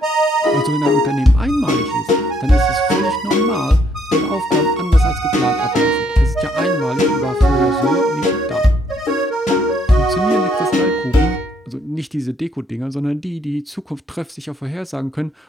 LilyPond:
<<
  \new Staff \with { instrumentName = "Accordion" } { \time 3/4 \key ees \minor \tempo 4 = 146 << { bes''4 ces'''4 bes''8 aes''8 | r8 ees'''8 des'''8 bes''8 \tuplet 3/2 { bes''8. aes''8 aes''16 } | ges''4 bes''32 ces'''32 bes''16 ces'''8 des'''8 ees'''8 | r8 ees'''8 des'''8 bes''8 bes''8 des'''8 |
ees'''2 r4 | r8 ees''8 des''8 bes'8 bes'8 aes'8 | ges'4 bes'4 des''8 ees''8 | r8 ees''32 des''32 ees''16 des''8 bes'8 bes'8 des''8 |
ees''2 r4 | ges''8 r2 r8 | } \\ { ees''4. r4. | r2. | des''4. r4. | r2. |
ges''2 r4 | r2. | des'4. r4. | r2. |
ges'2 r4 | r2. | } >> }
  \new Staff \with { instrumentName = "Violin" } { \time 3/4 \key ees \minor r2. | r2. | r2. | r2. |
r4 ges'8 aes'8 bes'4 | r2. | r2. | r2. |
r4 ges'8 aes'8 bes'4 | bes'8 r2 r8 | }
  \new Staff \with { instrumentName = "Five-string banjo" } { \time 3/4 \key ees \minor r4 <bes ees' f' aes'>8 r8 <bes ees' f' aes'>8 r8 | r4 <des' ees' ges' bes'>8 r8 <des' ees' ges' bes'>8 r8 | r4 <des' ees' ges' bes'>8 r8 <des' ees' ges' bes'>8 r8 | r4 <des' ees' ges' bes'>8 r8 <des' ees' ges' bes'>8 r8 |
r4 <des' ees' ges' bes'>8 r8 <des' ees' ges' bes'>8 r8 | r4 <des' ees' ges' bes'>8 r8 <des' ees' ges' bes'>8 r8 | r4 <des' ees' ges' bes'>8 r8 <des' ees' ges' bes'>8 r8 | r4 <des' ees' ges' bes'>8 r8 <des' ees' ges' bes'>8 r8 |
r4 <des' ees' ges' bes'>8 r8 <des' ees' ges' bes'>8 r8 | <des' ees' ges' bes'>8 r2 r8 | }
  \new DrumStaff \with { instrumentName = "Drums" } \drummode { \time 3/4 r4 r4 r4 | <hh bd>4 <hh sn>4 <hh sn>4 | <hh bd>4 <hh sn>4 <hh sn>4 | <hh bd>4 <hh sn>4 <hh sn>4 |
<hh bd>4 <hh sn>4 <hh sn>4 | <hh bd>4 hh4 <hh sn>4 | <hh bd>4 hh4 <hh sn>4 | <hh bd>4 hh4 <hh sn>4 |
<hh bd>4 hh4 <hh sn>4 | <cymc bd>4 r4 r4 | }
>>